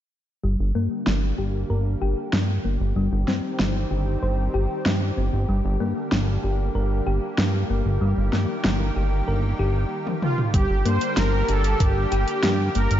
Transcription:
0.44 0.57 G1 loud
0.44 2.94 D3 medium
0.44 0.68 G3 medium
0.44 2.94 G3 medium
0.44 2.94 A#3 medium
0.44 7.97 G4 medium
0.60 0.72 G1 loud
0.75 0.88 G2 medium
0.75 0.90 A#3 loud
1.07 1.33 G1 loud
1.07 1.37 D4 medium
1.07 snare loud
1.38 1.64 G1 medium
1.38 1.63 G4 medium
1.70 1.96 G1 medium
1.70 1.94 A#4 medium
2.02 2.15 G1 medium
2.02 2.26 G4 loud
2.33 2.59 G2 medium
2.33 2.58 D4 medium
2.33 snare loud
2.65 2.78 G1 medium
2.65 2.89 A#3 medium
2.80 2.93 G1 medium
2.96 3.09 G1 loud
2.96 5.46 D#3 medium
2.96 3.21 G3 loud
2.96 10.50 G3 medium
2.96 5.46 C4 medium
3.12 3.25 G1 loud
3.28 3.41 G2 medium
3.28 3.42 C4 loud
3.28 snare medium
3.59 3.85 G1 loud
3.59 3.89 D#4 medium
3.59 snare loud
3.91 4.17 G1 medium
3.91 4.15 G4 medium
4.23 4.48 G1 medium
4.23 4.47 C5 medium
4.54 4.67 G1 medium
4.54 4.79 G4 loud
4.86 5.12 G2 medium
4.86 5.10 D#4 medium
4.86 snare loud
5.17 5.30 G1 medium
5.17 5.42 C4 medium
5.33 5.46 G1 loud
5.49 5.62 G1 medium
5.49 7.99 D3 medium
5.49 5.73 G3 medium
5.49 10.50 A#3 medium
5.65 5.78 G1 loud
5.80 5.93 G2 medium
5.80 5.95 A#3 loud
6.12 6.38 G1 loud
6.12 6.42 D4 medium
6.12 snare loud
6.43 6.70 G1 medium
6.43 6.68 G4 medium
6.75 7.01 G1 medium
6.75 7.00 A#4 medium
7.07 7.20 G1 medium
7.07 7.31 G4 loud
7.38 7.64 G2 medium
7.38 7.63 D4 medium
7.38 snare loud
7.70 7.83 G1 medium
7.70 7.94 A#3 medium
7.86 7.99 G1 loud
8.01 8.14 G1 loud
8.01 10.52 D#3 medium
8.01 8.26 G3 medium
8.01 10.52 G4 medium
8.17 8.30 G1 loud
8.33 8.46 G2 medium
8.33 8.48 A#3 loud
8.33 snare medium
8.64 8.91 G1 loud
8.64 8.95 D#4 medium
8.64 snare loud
8.96 9.22 G1 medium
8.96 9.21 G4 medium
9.28 9.54 G1 medium
9.28 9.52 A#4 medium
9.59 9.85 G1 medium
9.59 9.84 G4 loud
10.07 high tom soft
10.22 10.37 F4 medium
10.22 mid tom medium
10.38 mid tom medium
10.54 10.67 G1 loud
10.54 13.00 D3 medium
10.54 10.79 G3 medium
10.54 13.00 G3 medium
10.54 13.00 A#3 medium
10.54 13.00 G4 medium
10.54 10.87 G4 medium
10.54 kick loud
10.54 closed hi-hat medium
10.70 10.83 G1 loud
10.86 10.99 G2 medium
10.86 11.00 A#3 loud
10.86 11.18 C5 medium
10.86 closed hi-hat medium
11.01 closed hi-hat medium
11.17 11.43 G1 loud
11.17 11.47 D4 medium
11.17 11.47 A#4 loud
11.17 snare loud
11.17 closed hi-hat loud
11.49 11.75 G1 medium
11.49 11.73 G4 medium
11.49 11.82 A4 loud
11.49 closed hi-hat medium
11.64 closed hi-hat medium
11.80 12.06 G1 medium
11.80 12.78 G4 loud
11.80 12.05 A#4 medium
11.80 kick loud
11.80 closed hi-hat loud
12.12 12.25 G1 medium
12.12 12.36 G4 loud
12.12 closed hi-hat medium
12.28 closed hi-hat medium
12.43 12.70 G2 medium
12.43 12.68 D4 medium
12.43 snare loud
12.43 closed hi-hat loud
12.75 12.88 G1 medium
12.75 13.00 A#3 medium
12.75 13.00 A#4 loud
12.75 closed hi-hat medium
12.91 13.00 G1 loud
12.91 closed hi-hat medium

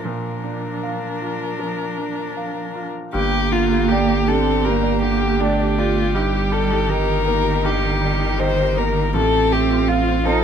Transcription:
0.00 2.90 F3 medium
0.00 2.89 D4 soft
0.00 2.88 A#4 soft
0.05 1.55 A#2 soft
0.43 1.05 D4 soft
0.83 1.44 F5 soft
1.21 1.83 F4 soft
1.59 2.20 F3 soft
1.98 2.59 D4 soft
2.37 2.99 F5 soft
2.75 3.14 F4 soft
3.13 9.16 G1 medium
3.13 4.60 G2 medium
3.13 4.32 A#3 medium
3.13 3.70 G4 medium
3.13 3.54 G4 medium
3.13 9.90 G4 medium
3.51 4.12 D3 soft
3.51 3.90 F4 medium
3.71 4.26 G4 medium
3.89 4.29 G4 medium
3.89 4.24 G4 soft
3.89 4.24 D5 soft
3.89 7.80 G5 soft
4.08 4.82 D5 soft
4.27 4.87 D4 soft
4.27 4.64 G4 medium
4.27 4.66 A4 medium
4.31 4.70 C4 medium
4.65 6.10 G2 soft
4.65 5.19 G4 medium
4.65 5.01 A#4 soft
4.69 5.42 A#3 medium
4.83 5.39 D5 soft
5.02 5.62 D3 soft
5.02 5.42 G4 medium
5.20 5.77 G4 medium
5.40 6.16 A3 medium
5.40 5.80 D4 medium
5.40 5.74 G4 soft
5.40 5.58 D5 soft
5.40 5.74 D5 soft
5.59 6.17 D5 soft
5.78 6.15 D4 soft
5.78 6.16 F4 medium
5.78 6.50 G4 medium
6.14 7.59 G2 medium
6.14 6.89 G3 medium
6.14 6.69 D#4 medium
6.14 6.54 G4 soft
6.51 7.11 G3 soft
6.51 7.43 G4 soft
6.51 6.91 A4 medium
6.70 7.24 D#4 medium
6.88 9.12 D#3 medium
6.88 7.22 G4 soft
6.88 7.67 A#4 medium
6.88 7.22 D#5 soft
6.88 9.17 D#5 soft
7.06 7.81 A#4 soft
7.25 7.85 A#3 soft
7.25 7.61 D#4 medium
7.44 7.99 G4 soft
7.62 9.10 G2 soft
7.62 8.17 D#4 medium
7.62 8.41 G4 medium
7.82 8.36 A#4 soft
8.00 8.61 G3 soft
8.00 9.17 G4 soft
8.19 8.74 D#4 medium
8.37 8.73 G4 soft
8.37 8.55 A#4 medium
8.37 8.79 C5 medium
8.37 8.73 D#5 soft
8.56 9.17 A#4 soft
8.75 9.15 A#3 soft
8.75 9.17 D#4 medium
8.75 9.15 A#4 medium
9.13 10.43 A1 medium
9.13 10.43 A2 medium
9.13 10.24 C4 medium
9.13 9.69 F4 medium
9.13 9.54 A4 medium
9.51 10.10 A3 soft
9.51 9.90 G4 medium
9.51 10.43 A4 soft
9.71 10.24 F4 medium
9.88 10.27 F4 medium
9.88 10.43 F4 medium
9.88 10.22 F4 soft
9.88 10.22 F5 soft
9.88 10.43 F5 soft
10.08 10.43 C5 soft
10.25 10.43 C4 soft
10.25 10.43 D#4 medium
10.25 10.43 F4 medium
10.25 10.43 A4 medium

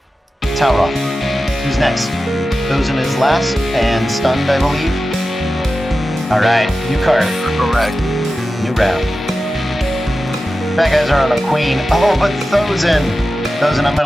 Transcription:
0.42 0.54 C#2 loud
0.42 1.23 C#3 medium
0.42 1.22 G#3 medium
0.42 1.21 C#4 medium
0.42 1.20 F4 medium
0.42 0.92 G#4 loud
0.42 kick medium
0.42 open hi-hat soft
0.70 0.79 C#2 medium
0.70 kick medium
0.95 1.05 C#3 medium
0.95 1.49 D#5 loud
0.95 open hi-hat soft
1.21 1.41 C2 medium
1.21 2.49 C#3 medium
1.21 2.51 G#3 medium
1.21 2.52 C#4 medium
1.21 2.50 F4 medium
1.48 2.00 C#5 medium
1.48 kick loud
1.48 open hi-hat soft
1.74 2.03 A#2 medium
1.74 kick medium
2.00 open hi-hat soft
2.12 2.42 F2 medium
2.26 2.74 A#4 loud
2.51 2.62 C#2 medium
2.51 3.28 C#3 medium
2.51 3.29 G#3 medium
2.51 3.30 C#4 medium
2.51 3.28 F4 medium
2.51 kick loud
2.51 open hi-hat soft
2.76 2.88 C#2 medium
2.76 3.55 A#4 loud
2.76 kick medium
3.04 3.14 C#3 medium
3.04 open hi-hat soft
3.29 3.50 C2 medium
3.29 4.33 C#3 medium
3.29 4.33 G#3 medium
3.29 4.35 C#4 medium
3.29 4.32 F4 medium
3.54 3.79 G#4 loud
3.54 kick loud
3.54 open hi-hat soft
3.80 4.12 A#2 medium
3.80 4.29 G#4 medium
3.80 kick medium
4.09 open hi-hat soft
4.22 4.32 F2 medium
4.33 4.74 F#2 loud
4.33 5.10 F#3 medium
4.33 5.12 A#3 medium
4.33 5.13 C#4 medium
4.33 5.14 F#4 medium
4.60 5.14 F#4 medium
4.60 kick loud
4.60 open hi-hat soft
4.87 4.96 F#2 medium
4.87 kick medium
5.11 6.42 F#3 medium
5.11 5.23 F#3 loud
5.11 6.43 A#3 medium
5.11 6.41 C#4 medium
5.11 6.45 F#4 medium
5.11 5.66 C#5 loud
5.11 open hi-hat soft
5.40 5.59 D#2 medium
5.64 6.16 C5 medium
5.64 kick loud
5.64 open hi-hat soft
5.91 6.20 D#3 medium
5.91 kick medium
6.17 open hi-hat soft
6.30 6.59 A#2 medium
6.42 7.19 F#3 medium
6.42 7.21 A#3 medium
6.42 7.20 C#4 medium
6.42 7.23 F#4 medium
6.42 6.91 A#4 medium
6.69 6.78 F#2 medium
6.69 kick medium
6.69 open hi-hat soft
6.95 7.05 F#2 medium
6.95 7.69 A#4 loud
6.95 kick medium
7.20 8.76 F#3 medium
7.20 7.30 F#3 medium
7.20 8.78 A#3 medium
7.20 8.50 C#4 medium
7.20 8.79 F#4 medium
7.20 open hi-hat soft
7.46 7.66 D#2 medium
7.73 7.97 G#4 medium
7.73 kick medium
7.73 open hi-hat soft
7.99 8.28 D#3 medium
7.99 8.47 G#4 medium
7.99 kick medium
8.25 open hi-hat soft
8.37 8.67 A#2 medium
8.76 8.87 F#2 medium
8.76 9.57 F#3 medium
8.76 9.56 A#3 medium
8.76 9.55 D#4 medium
8.76 9.54 F#4 medium
8.76 9.26 A#4 medium
8.76 kick medium
8.76 open hi-hat soft
9.03 9.13 F#2 medium
9.03 kick medium
9.28 9.38 F#3 loud
9.28 9.83 D#5 loud
9.28 cross-stick medium
9.28 open hi-hat soft
9.54 9.74 C2 medium
9.54 10.83 F#3 medium
9.54 10.85 A#3 medium
9.54 10.84 D#4 medium
9.54 10.83 F#4 medium
9.81 10.33 C#5 medium
9.81 kick loud
9.81 open hi-hat soft
10.07 10.36 C3 medium
10.07 kick medium
10.33 cross-stick medium
10.33 open hi-hat soft
10.45 10.75 F#2 medium
10.61 11.08 A#4 medium
10.84 10.94 F#2 loud
10.84 11.61 F#3 medium
10.84 11.64 A#3 medium
10.84 11.62 D#4 medium
10.84 11.61 F#4 medium
10.84 kick medium
10.84 open hi-hat soft
11.11 11.21 F#2 medium
11.11 11.86 A#4 loud
11.11 kick medium
11.37 11.47 F#3 medium
11.37 cross-stick loud
11.37 open hi-hat soft
11.62 11.82 C2 medium
11.62 12.66 F#3 medium
11.62 12.67 A#3 medium
11.62 12.66 D#4 medium
11.62 12.65 F#4 medium
11.89 12.15 G#4 loud
11.89 kick medium
11.89 open hi-hat soft
12.15 12.44 C3 medium
12.15 12.65 G#4 medium
12.15 kick medium
12.41 cross-stick medium
12.41 open hi-hat soft
12.55 12.64 B1 medium
12.66 13.06 A#1 loud
12.66 13.43 A#2 medium
12.66 13.44 F3 medium
12.66 13.45 A#3 medium
12.66 13.45 C#4 medium
12.66 13.46 F4 medium
12.93 13.46 A#4 medium
12.93 kick loud
12.93 open hi-hat soft
13.19 13.29 A#1 medium
13.19 kick medium
13.43 13.99 A#2 medium
13.43 13.55 A#2 loud
13.43 13.99 F3 medium
13.43 13.99 A#3 medium
13.43 13.99 C#4 medium
13.43 13.99 F4 medium
13.43 13.97 D#5 loud
13.43 cross-stick medium
13.43 open hi-hat soft
13.71 13.91 G#1 medium

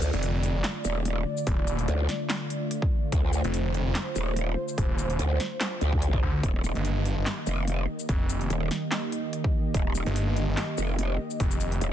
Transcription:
0.00 0.11 D2 loud
0.00 6.39 D3 medium
0.00 6.39 A3 medium
0.00 6.39 F4 medium
0.00 3.09 D5 medium
0.00 closed hi-hat medium
0.00 shaker medium
0.13 0.53 F1 medium
0.13 closed hi-hat soft
0.23 closed hi-hat medium
0.43 closed hi-hat medium
0.55 0.63 F1 medium
0.64 snare loud
0.64 clap loud
0.64 closed hi-hat medium
0.85 1.25 D#1 loud
0.85 closed hi-hat medium
0.85 shaker medium
1.05 closed hi-hat medium
1.37 shaker medium
1.47 1.87 D#1 loud
1.47 kick loud
1.47 closed hi-hat medium
1.67 closed hi-hat medium
1.67 shaker medium
1.79 closed hi-hat soft
1.88 2.07 D2 loud
1.88 closed hi-hat medium
2.09 snare medium
2.09 closed hi-hat medium
2.30 snare loud
2.30 clap loud
2.30 closed hi-hat medium
2.50 closed hi-hat medium
2.71 closed hi-hat medium
2.82 kick loud
3.12 3.43 D2 loud
3.12 6.40 C5 loud
3.12 kick loud
3.12 closed hi-hat medium
3.33 closed hi-hat medium
3.33 shaker medium
3.44 3.84 F1 medium
3.44 closed hi-hat soft
3.54 closed hi-hat medium
3.74 closed hi-hat medium
3.86 3.94 F1 loud
3.95 snare loud
3.95 clap medium
3.95 closed hi-hat medium
4.16 4.56 D#1 loud
4.16 closed hi-hat medium
4.16 shaker medium
4.37 closed hi-hat medium
4.68 shaker soft
4.78 5.18 D#1 medium
4.78 kick loud
4.78 closed hi-hat medium
4.99 closed hi-hat medium
4.99 shaker medium
5.10 closed hi-hat soft
5.19 5.38 D2 loud
5.19 closed hi-hat medium
5.40 snare medium
5.40 closed hi-hat medium
5.61 snare loud
5.61 clap medium
5.61 closed hi-hat medium
5.81 6.21 D2 loud
5.81 closed hi-hat medium
5.93 kick medium
6.02 closed hi-hat medium
6.13 kick loud
6.23 6.42 D2 medium
6.43 6.74 D#1 medium
6.43 11.93 D#3 medium
6.43 11.93 A#3 medium
6.43 11.93 G4 medium
6.43 11.93 D#5 loud
6.43 kick loud
6.43 closed hi-hat medium
6.64 closed hi-hat medium
6.64 shaker medium
6.75 7.15 G1 loud
6.75 closed hi-hat soft
6.85 closed hi-hat medium
7.05 closed hi-hat medium
7.17 7.25 G1 loud
7.26 snare loud
7.26 clap medium
7.26 closed hi-hat medium
7.47 7.87 F1 loud
7.47 closed hi-hat medium
7.47 shaker medium
7.68 closed hi-hat medium
7.99 shaker medium
8.09 8.49 F1 medium
8.09 kick loud
8.09 closed hi-hat medium
8.30 closed hi-hat medium
8.30 shaker medium
8.41 closed hi-hat soft
8.50 8.69 D#1 loud
8.50 closed hi-hat medium
8.71 snare medium
8.71 closed hi-hat medium
8.92 snare loud
8.92 clap medium
8.92 closed hi-hat medium
9.12 closed hi-hat medium
9.33 closed hi-hat medium
9.44 kick loud
9.74 10.05 D#1 loud
9.74 kick loud
9.74 closed hi-hat medium
9.95 closed hi-hat medium
9.95 shaker medium
10.06 10.46 G1 loud
10.06 closed hi-hat soft
10.16 closed hi-hat medium
10.37 closed hi-hat medium
10.48 10.56 G1 loud
10.57 snare loud
10.57 clap medium
10.57 closed hi-hat medium
10.78 11.18 F1 loud
10.78 closed hi-hat medium
10.78 shaker medium
10.99 closed hi-hat medium
11.31 shaker medium
11.40 11.80 F1 loud
11.40 kick loud
11.40 closed hi-hat medium
11.51 shaker medium
11.61 closed hi-hat medium
11.61 shaker medium
11.72 closed hi-hat soft
11.81 11.93 D#1 loud
11.81 closed hi-hat medium

